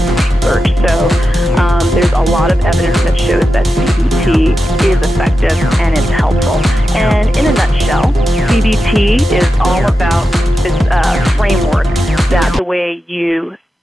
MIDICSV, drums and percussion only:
0, 0, Header, 1, 2, 480
1, 0, Start_track
1, 0, Key_signature, -4, "minor"
1, 0, Tempo, 461538
1, 1636, Time_signature, 4, 2, 24, 8
1, 13099, End_track
2, 0, Start_track
2, 0, Title_t, "Drums"
2, 78, Note_on_c, 9, 39, 37
2, 78, Note_on_c, 9, 42, 56
2, 182, Note_off_c, 9, 39, 0
2, 182, Note_off_c, 9, 42, 0
2, 195, Note_on_c, 9, 36, 126
2, 195, Note_on_c, 9, 39, 119
2, 195, Note_on_c, 9, 42, 84
2, 299, Note_off_c, 9, 36, 0
2, 299, Note_off_c, 9, 39, 0
2, 299, Note_off_c, 9, 42, 0
2, 319, Note_on_c, 9, 42, 57
2, 319, Note_on_c, 9, 47, 66
2, 423, Note_off_c, 9, 42, 0
2, 423, Note_off_c, 9, 47, 0
2, 436, Note_on_c, 9, 46, 111
2, 436, Note_on_c, 9, 51, 77
2, 540, Note_off_c, 9, 46, 0
2, 540, Note_off_c, 9, 51, 0
2, 559, Note_on_c, 9, 42, 55
2, 663, Note_off_c, 9, 42, 0
2, 675, Note_on_c, 9, 36, 125
2, 676, Note_on_c, 9, 42, 90
2, 676, Note_on_c, 9, 47, 67
2, 779, Note_off_c, 9, 36, 0
2, 780, Note_off_c, 9, 42, 0
2, 780, Note_off_c, 9, 47, 0
2, 799, Note_on_c, 9, 42, 55
2, 903, Note_off_c, 9, 42, 0
2, 916, Note_on_c, 9, 46, 113
2, 916, Note_on_c, 9, 51, 80
2, 1020, Note_off_c, 9, 46, 0
2, 1020, Note_off_c, 9, 51, 0
2, 1039, Note_on_c, 9, 42, 56
2, 1039, Note_on_c, 9, 47, 67
2, 1143, Note_off_c, 9, 42, 0
2, 1143, Note_off_c, 9, 47, 0
2, 1155, Note_on_c, 9, 36, 125
2, 1155, Note_on_c, 9, 39, 122
2, 1155, Note_on_c, 9, 46, 65
2, 1259, Note_off_c, 9, 36, 0
2, 1259, Note_off_c, 9, 39, 0
2, 1259, Note_off_c, 9, 46, 0
2, 1278, Note_on_c, 9, 42, 86
2, 1382, Note_off_c, 9, 42, 0
2, 1395, Note_on_c, 9, 46, 112
2, 1395, Note_on_c, 9, 47, 64
2, 1395, Note_on_c, 9, 51, 78
2, 1499, Note_off_c, 9, 46, 0
2, 1499, Note_off_c, 9, 47, 0
2, 1499, Note_off_c, 9, 51, 0
2, 1518, Note_on_c, 9, 42, 54
2, 1622, Note_off_c, 9, 42, 0
2, 1634, Note_on_c, 9, 36, 126
2, 1634, Note_on_c, 9, 42, 79
2, 1738, Note_off_c, 9, 36, 0
2, 1738, Note_off_c, 9, 42, 0
2, 1758, Note_on_c, 9, 42, 54
2, 1758, Note_on_c, 9, 47, 65
2, 1862, Note_off_c, 9, 42, 0
2, 1862, Note_off_c, 9, 47, 0
2, 1875, Note_on_c, 9, 46, 116
2, 1875, Note_on_c, 9, 51, 78
2, 1979, Note_off_c, 9, 46, 0
2, 1979, Note_off_c, 9, 51, 0
2, 1998, Note_on_c, 9, 42, 57
2, 2102, Note_off_c, 9, 42, 0
2, 2114, Note_on_c, 9, 36, 126
2, 2115, Note_on_c, 9, 39, 117
2, 2115, Note_on_c, 9, 42, 82
2, 2115, Note_on_c, 9, 47, 68
2, 2218, Note_off_c, 9, 36, 0
2, 2219, Note_off_c, 9, 39, 0
2, 2219, Note_off_c, 9, 42, 0
2, 2219, Note_off_c, 9, 47, 0
2, 2238, Note_on_c, 9, 42, 56
2, 2342, Note_off_c, 9, 42, 0
2, 2355, Note_on_c, 9, 46, 112
2, 2355, Note_on_c, 9, 51, 77
2, 2459, Note_off_c, 9, 46, 0
2, 2459, Note_off_c, 9, 51, 0
2, 2478, Note_on_c, 9, 42, 55
2, 2478, Note_on_c, 9, 47, 63
2, 2582, Note_off_c, 9, 42, 0
2, 2582, Note_off_c, 9, 47, 0
2, 2594, Note_on_c, 9, 36, 123
2, 2595, Note_on_c, 9, 42, 85
2, 2698, Note_off_c, 9, 36, 0
2, 2699, Note_off_c, 9, 42, 0
2, 2718, Note_on_c, 9, 42, 53
2, 2822, Note_off_c, 9, 42, 0
2, 2835, Note_on_c, 9, 46, 118
2, 2835, Note_on_c, 9, 47, 67
2, 2835, Note_on_c, 9, 51, 78
2, 2939, Note_off_c, 9, 46, 0
2, 2939, Note_off_c, 9, 47, 0
2, 2939, Note_off_c, 9, 51, 0
2, 2957, Note_on_c, 9, 42, 56
2, 3061, Note_off_c, 9, 42, 0
2, 3075, Note_on_c, 9, 36, 127
2, 3075, Note_on_c, 9, 39, 118
2, 3075, Note_on_c, 9, 42, 54
2, 3179, Note_off_c, 9, 36, 0
2, 3179, Note_off_c, 9, 39, 0
2, 3179, Note_off_c, 9, 42, 0
2, 3197, Note_on_c, 9, 42, 85
2, 3197, Note_on_c, 9, 47, 66
2, 3301, Note_off_c, 9, 42, 0
2, 3301, Note_off_c, 9, 47, 0
2, 3314, Note_on_c, 9, 46, 117
2, 3314, Note_on_c, 9, 51, 76
2, 3418, Note_off_c, 9, 46, 0
2, 3418, Note_off_c, 9, 51, 0
2, 3437, Note_on_c, 9, 42, 53
2, 3541, Note_off_c, 9, 42, 0
2, 3554, Note_on_c, 9, 42, 79
2, 3554, Note_on_c, 9, 47, 67
2, 3555, Note_on_c, 9, 36, 121
2, 3658, Note_off_c, 9, 42, 0
2, 3658, Note_off_c, 9, 47, 0
2, 3659, Note_off_c, 9, 36, 0
2, 3678, Note_on_c, 9, 42, 53
2, 3782, Note_off_c, 9, 42, 0
2, 3795, Note_on_c, 9, 46, 113
2, 3795, Note_on_c, 9, 51, 78
2, 3899, Note_off_c, 9, 46, 0
2, 3899, Note_off_c, 9, 51, 0
2, 3918, Note_on_c, 9, 39, 35
2, 3918, Note_on_c, 9, 42, 53
2, 3918, Note_on_c, 9, 47, 69
2, 4022, Note_off_c, 9, 39, 0
2, 4022, Note_off_c, 9, 42, 0
2, 4022, Note_off_c, 9, 47, 0
2, 4035, Note_on_c, 9, 36, 125
2, 4035, Note_on_c, 9, 39, 118
2, 4035, Note_on_c, 9, 42, 80
2, 4139, Note_off_c, 9, 36, 0
2, 4139, Note_off_c, 9, 39, 0
2, 4139, Note_off_c, 9, 42, 0
2, 4158, Note_on_c, 9, 42, 54
2, 4262, Note_off_c, 9, 42, 0
2, 4276, Note_on_c, 9, 46, 113
2, 4276, Note_on_c, 9, 47, 69
2, 4276, Note_on_c, 9, 51, 76
2, 4380, Note_off_c, 9, 46, 0
2, 4380, Note_off_c, 9, 47, 0
2, 4380, Note_off_c, 9, 51, 0
2, 4399, Note_on_c, 9, 42, 53
2, 4503, Note_off_c, 9, 42, 0
2, 4515, Note_on_c, 9, 36, 121
2, 4515, Note_on_c, 9, 42, 83
2, 4619, Note_off_c, 9, 36, 0
2, 4619, Note_off_c, 9, 42, 0
2, 4638, Note_on_c, 9, 42, 53
2, 4638, Note_on_c, 9, 47, 67
2, 4742, Note_off_c, 9, 42, 0
2, 4742, Note_off_c, 9, 47, 0
2, 4756, Note_on_c, 9, 46, 117
2, 4756, Note_on_c, 9, 51, 81
2, 4860, Note_off_c, 9, 46, 0
2, 4860, Note_off_c, 9, 51, 0
2, 4879, Note_on_c, 9, 42, 53
2, 4983, Note_off_c, 9, 42, 0
2, 4995, Note_on_c, 9, 36, 125
2, 4996, Note_on_c, 9, 39, 115
2, 4996, Note_on_c, 9, 46, 66
2, 4996, Note_on_c, 9, 47, 68
2, 5099, Note_off_c, 9, 36, 0
2, 5100, Note_off_c, 9, 39, 0
2, 5100, Note_off_c, 9, 46, 0
2, 5100, Note_off_c, 9, 47, 0
2, 5118, Note_on_c, 9, 42, 80
2, 5222, Note_off_c, 9, 42, 0
2, 5235, Note_on_c, 9, 46, 110
2, 5235, Note_on_c, 9, 51, 76
2, 5339, Note_off_c, 9, 46, 0
2, 5339, Note_off_c, 9, 51, 0
2, 5358, Note_on_c, 9, 42, 51
2, 5358, Note_on_c, 9, 47, 67
2, 5462, Note_off_c, 9, 42, 0
2, 5462, Note_off_c, 9, 47, 0
2, 5475, Note_on_c, 9, 36, 120
2, 5475, Note_on_c, 9, 42, 75
2, 5475, Note_on_c, 9, 47, 68
2, 5579, Note_off_c, 9, 36, 0
2, 5579, Note_off_c, 9, 42, 0
2, 5579, Note_off_c, 9, 47, 0
2, 5597, Note_on_c, 9, 42, 51
2, 5701, Note_off_c, 9, 42, 0
2, 5716, Note_on_c, 9, 46, 106
2, 5716, Note_on_c, 9, 51, 80
2, 5820, Note_off_c, 9, 46, 0
2, 5820, Note_off_c, 9, 51, 0
2, 5838, Note_on_c, 9, 42, 52
2, 5838, Note_on_c, 9, 47, 72
2, 5942, Note_off_c, 9, 42, 0
2, 5942, Note_off_c, 9, 47, 0
2, 5955, Note_on_c, 9, 36, 123
2, 5955, Note_on_c, 9, 39, 120
2, 5955, Note_on_c, 9, 42, 77
2, 6059, Note_off_c, 9, 36, 0
2, 6059, Note_off_c, 9, 39, 0
2, 6059, Note_off_c, 9, 42, 0
2, 6077, Note_on_c, 9, 42, 54
2, 6181, Note_off_c, 9, 42, 0
2, 6195, Note_on_c, 9, 46, 110
2, 6195, Note_on_c, 9, 47, 70
2, 6195, Note_on_c, 9, 51, 80
2, 6299, Note_off_c, 9, 46, 0
2, 6299, Note_off_c, 9, 47, 0
2, 6299, Note_off_c, 9, 51, 0
2, 6318, Note_on_c, 9, 42, 51
2, 6422, Note_off_c, 9, 42, 0
2, 6434, Note_on_c, 9, 36, 116
2, 6435, Note_on_c, 9, 42, 80
2, 6538, Note_off_c, 9, 36, 0
2, 6539, Note_off_c, 9, 42, 0
2, 6559, Note_on_c, 9, 42, 50
2, 6559, Note_on_c, 9, 47, 69
2, 6663, Note_off_c, 9, 42, 0
2, 6663, Note_off_c, 9, 47, 0
2, 6675, Note_on_c, 9, 46, 113
2, 6675, Note_on_c, 9, 51, 82
2, 6779, Note_off_c, 9, 46, 0
2, 6779, Note_off_c, 9, 51, 0
2, 6797, Note_on_c, 9, 42, 51
2, 6901, Note_off_c, 9, 42, 0
2, 6914, Note_on_c, 9, 36, 125
2, 6916, Note_on_c, 9, 39, 117
2, 6916, Note_on_c, 9, 42, 51
2, 6916, Note_on_c, 9, 47, 70
2, 7018, Note_off_c, 9, 36, 0
2, 7020, Note_off_c, 9, 39, 0
2, 7020, Note_off_c, 9, 42, 0
2, 7020, Note_off_c, 9, 47, 0
2, 7038, Note_on_c, 9, 42, 81
2, 7142, Note_off_c, 9, 42, 0
2, 7155, Note_on_c, 9, 46, 110
2, 7155, Note_on_c, 9, 51, 80
2, 7259, Note_off_c, 9, 46, 0
2, 7259, Note_off_c, 9, 51, 0
2, 7278, Note_on_c, 9, 42, 50
2, 7278, Note_on_c, 9, 47, 69
2, 7382, Note_off_c, 9, 42, 0
2, 7382, Note_off_c, 9, 47, 0
2, 7394, Note_on_c, 9, 36, 113
2, 7396, Note_on_c, 9, 42, 76
2, 7498, Note_off_c, 9, 36, 0
2, 7500, Note_off_c, 9, 42, 0
2, 7519, Note_on_c, 9, 42, 52
2, 7623, Note_off_c, 9, 42, 0
2, 7636, Note_on_c, 9, 46, 105
2, 7636, Note_on_c, 9, 47, 72
2, 7636, Note_on_c, 9, 51, 84
2, 7740, Note_off_c, 9, 46, 0
2, 7740, Note_off_c, 9, 47, 0
2, 7740, Note_off_c, 9, 51, 0
2, 7759, Note_on_c, 9, 39, 38
2, 7759, Note_on_c, 9, 42, 51
2, 7863, Note_off_c, 9, 39, 0
2, 7863, Note_off_c, 9, 42, 0
2, 7874, Note_on_c, 9, 36, 114
2, 7876, Note_on_c, 9, 39, 121
2, 7876, Note_on_c, 9, 42, 78
2, 7978, Note_off_c, 9, 36, 0
2, 7980, Note_off_c, 9, 39, 0
2, 7980, Note_off_c, 9, 42, 0
2, 7998, Note_on_c, 9, 42, 51
2, 7998, Note_on_c, 9, 47, 72
2, 8102, Note_off_c, 9, 42, 0
2, 8102, Note_off_c, 9, 47, 0
2, 8115, Note_on_c, 9, 46, 105
2, 8115, Note_on_c, 9, 51, 84
2, 8219, Note_off_c, 9, 46, 0
2, 8219, Note_off_c, 9, 51, 0
2, 8237, Note_on_c, 9, 42, 52
2, 8341, Note_off_c, 9, 42, 0
2, 8354, Note_on_c, 9, 36, 115
2, 8355, Note_on_c, 9, 42, 77
2, 8355, Note_on_c, 9, 47, 73
2, 8458, Note_off_c, 9, 36, 0
2, 8459, Note_off_c, 9, 42, 0
2, 8459, Note_off_c, 9, 47, 0
2, 8476, Note_on_c, 9, 42, 50
2, 8580, Note_off_c, 9, 42, 0
2, 8595, Note_on_c, 9, 46, 108
2, 8595, Note_on_c, 9, 51, 85
2, 8699, Note_off_c, 9, 46, 0
2, 8699, Note_off_c, 9, 51, 0
2, 8717, Note_on_c, 9, 42, 52
2, 8717, Note_on_c, 9, 47, 72
2, 8821, Note_off_c, 9, 42, 0
2, 8821, Note_off_c, 9, 47, 0
2, 8834, Note_on_c, 9, 36, 118
2, 8836, Note_on_c, 9, 39, 119
2, 8836, Note_on_c, 9, 46, 61
2, 8938, Note_off_c, 9, 36, 0
2, 8940, Note_off_c, 9, 39, 0
2, 8940, Note_off_c, 9, 46, 0
2, 8957, Note_on_c, 9, 42, 80
2, 9061, Note_off_c, 9, 42, 0
2, 9075, Note_on_c, 9, 46, 105
2, 9075, Note_on_c, 9, 47, 71
2, 9075, Note_on_c, 9, 51, 86
2, 9179, Note_off_c, 9, 46, 0
2, 9179, Note_off_c, 9, 47, 0
2, 9179, Note_off_c, 9, 51, 0
2, 9198, Note_on_c, 9, 42, 50
2, 9302, Note_off_c, 9, 42, 0
2, 9314, Note_on_c, 9, 36, 112
2, 9315, Note_on_c, 9, 42, 78
2, 9418, Note_off_c, 9, 36, 0
2, 9419, Note_off_c, 9, 42, 0
2, 9438, Note_on_c, 9, 42, 51
2, 9438, Note_on_c, 9, 47, 67
2, 9542, Note_off_c, 9, 42, 0
2, 9542, Note_off_c, 9, 47, 0
2, 9555, Note_on_c, 9, 46, 100
2, 9555, Note_on_c, 9, 51, 87
2, 9659, Note_off_c, 9, 46, 0
2, 9659, Note_off_c, 9, 51, 0
2, 9677, Note_on_c, 9, 42, 52
2, 9781, Note_off_c, 9, 42, 0
2, 9795, Note_on_c, 9, 36, 118
2, 9795, Note_on_c, 9, 39, 124
2, 9795, Note_on_c, 9, 42, 79
2, 9795, Note_on_c, 9, 47, 68
2, 9899, Note_off_c, 9, 36, 0
2, 9899, Note_off_c, 9, 39, 0
2, 9899, Note_off_c, 9, 42, 0
2, 9899, Note_off_c, 9, 47, 0
2, 9918, Note_on_c, 9, 42, 54
2, 10022, Note_off_c, 9, 42, 0
2, 10034, Note_on_c, 9, 46, 102
2, 10034, Note_on_c, 9, 51, 84
2, 10138, Note_off_c, 9, 46, 0
2, 10138, Note_off_c, 9, 51, 0
2, 10157, Note_on_c, 9, 42, 52
2, 10157, Note_on_c, 9, 47, 69
2, 10261, Note_off_c, 9, 42, 0
2, 10261, Note_off_c, 9, 47, 0
2, 10274, Note_on_c, 9, 42, 82
2, 10275, Note_on_c, 9, 36, 112
2, 10378, Note_off_c, 9, 42, 0
2, 10379, Note_off_c, 9, 36, 0
2, 10397, Note_on_c, 9, 42, 50
2, 10501, Note_off_c, 9, 42, 0
2, 10514, Note_on_c, 9, 46, 105
2, 10514, Note_on_c, 9, 47, 73
2, 10514, Note_on_c, 9, 51, 87
2, 10618, Note_off_c, 9, 46, 0
2, 10618, Note_off_c, 9, 47, 0
2, 10618, Note_off_c, 9, 51, 0
2, 10637, Note_on_c, 9, 42, 53
2, 10741, Note_off_c, 9, 42, 0
2, 10754, Note_on_c, 9, 36, 116
2, 10755, Note_on_c, 9, 39, 123
2, 10755, Note_on_c, 9, 42, 53
2, 10858, Note_off_c, 9, 36, 0
2, 10859, Note_off_c, 9, 39, 0
2, 10859, Note_off_c, 9, 42, 0
2, 10877, Note_on_c, 9, 42, 83
2, 10877, Note_on_c, 9, 47, 72
2, 10981, Note_off_c, 9, 42, 0
2, 10981, Note_off_c, 9, 47, 0
2, 10995, Note_on_c, 9, 46, 104
2, 10995, Note_on_c, 9, 51, 86
2, 11099, Note_off_c, 9, 46, 0
2, 11099, Note_off_c, 9, 51, 0
2, 11118, Note_on_c, 9, 42, 52
2, 11222, Note_off_c, 9, 42, 0
2, 11235, Note_on_c, 9, 36, 116
2, 11235, Note_on_c, 9, 42, 81
2, 11235, Note_on_c, 9, 47, 64
2, 11339, Note_off_c, 9, 36, 0
2, 11339, Note_off_c, 9, 42, 0
2, 11339, Note_off_c, 9, 47, 0
2, 11358, Note_on_c, 9, 42, 54
2, 11462, Note_off_c, 9, 42, 0
2, 11476, Note_on_c, 9, 46, 106
2, 11476, Note_on_c, 9, 51, 83
2, 11580, Note_off_c, 9, 46, 0
2, 11580, Note_off_c, 9, 51, 0
2, 11597, Note_on_c, 9, 39, 39
2, 11597, Note_on_c, 9, 42, 55
2, 11597, Note_on_c, 9, 47, 68
2, 11701, Note_off_c, 9, 39, 0
2, 11701, Note_off_c, 9, 42, 0
2, 11701, Note_off_c, 9, 47, 0
2, 11715, Note_on_c, 9, 36, 120
2, 11716, Note_on_c, 9, 39, 127
2, 11716, Note_on_c, 9, 42, 83
2, 11819, Note_off_c, 9, 36, 0
2, 11820, Note_off_c, 9, 39, 0
2, 11820, Note_off_c, 9, 42, 0
2, 11838, Note_on_c, 9, 42, 56
2, 11942, Note_off_c, 9, 42, 0
2, 11956, Note_on_c, 9, 46, 104
2, 11956, Note_on_c, 9, 47, 66
2, 11956, Note_on_c, 9, 51, 82
2, 12060, Note_off_c, 9, 46, 0
2, 12060, Note_off_c, 9, 47, 0
2, 12060, Note_off_c, 9, 51, 0
2, 12077, Note_on_c, 9, 42, 55
2, 12181, Note_off_c, 9, 42, 0
2, 12195, Note_on_c, 9, 36, 114
2, 12196, Note_on_c, 9, 42, 88
2, 12299, Note_off_c, 9, 36, 0
2, 12300, Note_off_c, 9, 42, 0
2, 12319, Note_on_c, 9, 42, 53
2, 12319, Note_on_c, 9, 47, 64
2, 12423, Note_off_c, 9, 42, 0
2, 12423, Note_off_c, 9, 47, 0
2, 12436, Note_on_c, 9, 46, 110
2, 12436, Note_on_c, 9, 51, 88
2, 12540, Note_off_c, 9, 46, 0
2, 12540, Note_off_c, 9, 51, 0
2, 12558, Note_on_c, 9, 42, 56
2, 12662, Note_off_c, 9, 42, 0
2, 12676, Note_on_c, 9, 36, 119
2, 12676, Note_on_c, 9, 39, 127
2, 12676, Note_on_c, 9, 46, 62
2, 12676, Note_on_c, 9, 47, 67
2, 12780, Note_off_c, 9, 36, 0
2, 12780, Note_off_c, 9, 39, 0
2, 12780, Note_off_c, 9, 46, 0
2, 12780, Note_off_c, 9, 47, 0
2, 12799, Note_on_c, 9, 42, 83
2, 12903, Note_off_c, 9, 42, 0
2, 12916, Note_on_c, 9, 38, 64
2, 12916, Note_on_c, 9, 46, 104
2, 12916, Note_on_c, 9, 51, 83
2, 13020, Note_off_c, 9, 38, 0
2, 13020, Note_off_c, 9, 46, 0
2, 13020, Note_off_c, 9, 51, 0
2, 13039, Note_on_c, 9, 38, 73
2, 13039, Note_on_c, 9, 42, 53
2, 13039, Note_on_c, 9, 47, 64
2, 13099, Note_off_c, 9, 38, 0
2, 13099, Note_off_c, 9, 42, 0
2, 13099, Note_off_c, 9, 47, 0
2, 13099, End_track
0, 0, End_of_file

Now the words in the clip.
researched. So um, there's a lot of evidence that shows that CBT is effective and it's helpful. And in a nutshell, CBT is all about this uh, framework that the way you